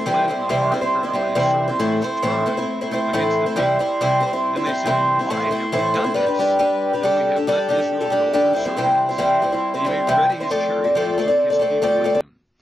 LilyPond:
\new Staff \with { instrumentName = "Twelve-string acoustic guitar" } { \time 4/4 \key c \major \tempo 4 = 138 <c e g c' e' c''>8 <g c' e' c''>8 <c e g c' e' c''>8 <g c' e' c''>16 <g c' e' c''>8 <g c' e' c''>16 <g c' e' c''>8 <c e g c' e' c''>8. <g c' e' c''>16 | <a, e a c' e' c''>8 <a c' e' c''>8 <a, e a c' e' c''>8 <a c' e' c''>16 <a c' e' c''>8 <a c' e' c''>16 <a c' e' c''>8 <a, e a c' e' c''>8. <a c' e' c''>16 | <c e g c' e' c''>8 <g c' e' c''>8 <c e g c' e' c''>8 <g c' e' c''>16 <g c' e' c''>8 <g c' e' c''>16 <g c' e' c''>8 <c e g c' e' c''>8. <g c' e' c''>16 | <a, e a c' e' c''>8 <a c' e' c''>8 <a, e a c' e' c''>8 <a c' e' c''>16 <a c' e' c''>16 <g d' g' b'>16 <d' g' b'>16 <g d' g' b'>8 <g d' g' b'>8. <d' g' b'>16 |
<g d' g' a'>8. <d' g' a'>16 <g d' g' a'>8 <g d' g' a'>16 <d' g' a'>8 <d' g' a'>16 <g d' g' a'>8 <g d' g' a'>8 <g c' e' c''>16 <g c' e' c''>16 | <c e g c' e' c''>8. <g c' e' c''>16 <c e g c' e' c''>8 <g c' e' c''>16 <g c' e' c''>8 <g c' e' c''>16 <g c' e' c''>8 <c e g c' e' c''>8 <g c' e' c''>16 <g c' e' c''>16 | <f a c' a' d''>8. <c' a' d''>16 <f a c' a' d''>8 <a c' a' d''>16 <c' a' d''>8 <c' a' d''>16 <a c' a' d''>8 <f a c' a' d''>8 <a c' a' d''>16 <c' a' d''>16 | }